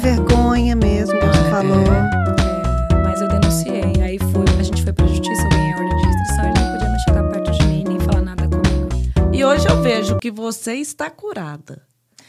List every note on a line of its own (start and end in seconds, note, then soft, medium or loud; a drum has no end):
0.03 0.23 D#2 medium
0.03 closed hi-hat medium
0.16 0.52 F#3 medium
0.16 0.52 D#4 medium
0.16 0.52 F4 medium
0.16 0.52 A#4 medium
0.16 closed hi-hat medium
0.29 0.49 C#2 medium
0.29 kick loud
0.29 snare loud
0.29 clap medium
0.29 closed hi-hat medium
0.29 tambourine medium
0.56 0.83 B1 medium
0.56 open hi-hat medium
0.69 closed hi-hat medium
0.81 1.02 E2 loud
0.81 1.24 G3 medium
0.81 1.25 E4 medium
0.81 1.25 F#4 medium
0.81 1.25 D5 loud
0.81 kick medium
0.81 closed hi-hat medium
1.08 1.82 D5 loud
1.08 closed hi-hat medium
1.21 1.31 E2 medium
1.21 closed hi-hat medium
1.34 1.54 E3 loud
1.34 kick loud
1.34 snare loud
1.34 clap medium
1.34 closed hi-hat medium
1.34 tambourine loud
1.48 closed hi-hat soft
1.59 1.95 G3 medium
1.59 1.96 E4 medium
1.59 1.96 F#4 medium
1.59 1.96 D5 medium
1.59 closed hi-hat medium
1.74 1.83 G2 medium
1.74 closed hi-hat soft
1.86 2.06 G#2 loud
1.86 2.25 F#5 loud
1.86 kick loud
1.86 closed hi-hat medium
2.12 2.32 F#2 medium
2.12 closed hi-hat medium
2.25 2.60 G3 medium
2.25 2.61 E4 medium
2.25 2.61 F#4 medium
2.25 2.61 D5 medium
2.25 2.39 E5 loud
2.25 closed hi-hat medium
2.38 2.91 E5 loud
2.38 kick loud
2.38 snare loud
2.38 clap loud
2.38 closed hi-hat medium
2.38 tambourine medium
2.64 2.84 B1 loud
2.64 open hi-hat medium
2.78 closed hi-hat medium
2.90 3.10 E2 loud
2.90 3.33 G3 medium
2.90 3.33 E4 medium
2.90 3.33 F#4 medium
2.90 3.33 D5 medium
2.90 3.91 E5 loud
2.90 kick loud
2.90 closed hi-hat medium
3.04 closed hi-hat soft
3.17 closed hi-hat medium
3.30 3.40 E2 medium
3.30 closed hi-hat medium
3.42 3.63 E3 loud
3.42 kick loud
3.42 snare loud
3.42 clap medium
3.42 closed hi-hat medium
3.42 tambourine medium
3.56 closed hi-hat soft
3.68 4.04 G3 medium
3.68 4.04 E4 medium
3.68 4.04 F#4 medium
3.68 4.04 D5 medium
3.68 closed hi-hat medium
3.82 3.92 F#2 loud
3.82 closed hi-hat soft
3.94 kick loud
3.94 closed hi-hat medium
4.08 closed hi-hat soft
4.20 4.41 F#2 loud
4.20 closed hi-hat medium
4.34 4.69 G3 medium
4.34 4.69 E4 medium
4.34 4.69 F#4 medium
4.34 4.69 C#5 medium
4.34 closed hi-hat medium
4.46 4.67 E2 medium
4.46 kick loud
4.46 snare loud
4.46 clap medium
4.46 closed hi-hat loud
4.46 tambourine medium
4.60 closed hi-hat soft
4.72 4.93 E2 medium
4.72 closed hi-hat medium
4.86 closed hi-hat medium
4.98 5.19 D#2 loud
4.98 5.05 F3 medium
4.98 5.42 D#4 medium
4.98 5.42 F4 medium
4.98 5.42 C#5 medium
4.98 kick loud
4.98 closed hi-hat medium
5.05 5.45 F#3 medium
5.25 6.05 A#5 loud
5.25 closed hi-hat medium
5.38 5.48 D#2 loud
5.38 closed hi-hat medium
5.51 5.71 D#3 loud
5.51 kick loud
5.51 snare loud
5.51 clap medium
5.51 closed hi-hat medium
5.51 tambourine medium
5.65 closed hi-hat soft
5.76 6.13 F#3 medium
5.76 6.13 D#4 medium
5.76 6.13 F4 medium
5.76 6.13 C#5 medium
5.76 closed hi-hat medium
5.91 6.00 D#2 medium
5.91 closed hi-hat soft
6.03 6.23 F#2 loud
6.03 6.57 G#5 loud
6.03 kick loud
6.03 closed hi-hat medium
6.29 6.49 C#2 medium
6.29 closed hi-hat medium
6.42 6.77 F#3 medium
6.42 6.78 D#4 medium
6.42 6.78 F4 medium
6.42 6.78 C#5 medium
6.42 closed hi-hat medium
6.55 7.10 F#5 loud
6.55 kick loud
6.55 snare loud
6.55 clap medium
6.55 closed hi-hat medium
6.55 tambourine loud
6.81 7.01 A#1 medium
6.81 open hi-hat medium
6.95 closed hi-hat medium
7.07 7.28 D#2 loud
7.07 7.50 F#3 medium
7.07 7.50 D#4 medium
7.07 7.50 F4 medium
7.07 7.51 C#5 medium
7.07 7.86 D#5 medium
7.07 kick loud
7.07 closed hi-hat medium
7.34 closed hi-hat medium
7.47 7.57 D#2 medium
7.47 closed hi-hat medium
7.60 7.80 D#3 loud
7.60 kick loud
7.60 snare loud
7.60 clap medium
7.60 closed hi-hat medium
7.60 tambourine medium
7.74 closed hi-hat soft
7.85 8.21 F#3 medium
7.85 8.22 D#4 medium
7.85 8.22 F4 medium
7.85 8.22 C#5 loud
7.85 closed hi-hat medium
8.00 8.09 D#2 medium
8.00 closed hi-hat soft
8.12 kick loud
8.12 closed hi-hat medium
8.38 8.58 D#2 medium
8.38 closed hi-hat medium
8.51 8.86 F#3 medium
8.51 8.87 D#4 medium
8.51 8.87 F4 medium
8.51 8.87 C#5 loud
8.51 closed hi-hat medium
8.64 8.84 C#2 medium
8.64 kick loud
8.64 snare loud
8.64 clap medium
8.64 closed hi-hat medium
8.64 tambourine medium
8.90 9.10 B1 medium
8.90 open hi-hat medium
9.04 closed hi-hat medium
9.16 9.37 E2 loud
9.16 9.59 G3 medium
9.16 9.59 E4 medium
9.16 9.59 F#4 medium
9.16 9.60 D5 loud
9.16 kick medium
9.16 closed hi-hat medium
9.43 10.20 D5 loud
9.43 closed hi-hat medium
9.56 9.66 E2 loud
9.56 closed hi-hat medium
9.69 9.89 E3 loud
9.69 kick loud
9.69 snare loud
9.69 clap medium
9.69 closed hi-hat medium
9.69 tambourine loud
9.83 closed hi-hat soft
9.94 10.20 G3 medium
9.94 10.20 E4 medium
9.94 10.20 F#4 medium
9.94 10.20 D5 medium
9.94 closed hi-hat medium
10.08 10.18 G2 medium
10.08 closed hi-hat soft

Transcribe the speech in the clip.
vergonha mesmo, como Ah, você é. falou. É, mas eu denunciei. Aí foi, a gente foi pra justiça, eu ganhei a ordem de restrição, ele não podia mais chegar perto de mim, nem falar nada comigo. E hoje eu vejo que você está curada.